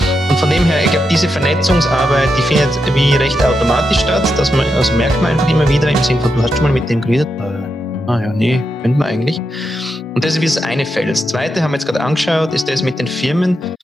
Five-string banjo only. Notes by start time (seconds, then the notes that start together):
0.02 A#4
0.30 F#4
0.59 A#4
0.86 F#4
1.15 A#4
1.43 B4
1.70 B4
1.99 F#4
2.27 A4
2.55 F#4
2.83 A4
3.12 B4
3.40 A4
3.69 F#4
3.97 A4
4.25 F#4
4.54 A4
4.82 B4
5.10 A4
5.39 F#4
5.67 A4
5.95 F#4
6.24 A4
6.52 B4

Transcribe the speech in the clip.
Und von dem her, ich glaube, diese Vernetzungsarbeit, die findet wie recht automatisch statt. Dass man, also merkt man einfach immer wieder im Sinn von, du hast schon mal mit dem geredet. Äh, ah ja, nee, könnte man eigentlich. Und das ist wie das eine Feld. Das zweite haben wir jetzt gerade angeschaut, ist das mit den Firmen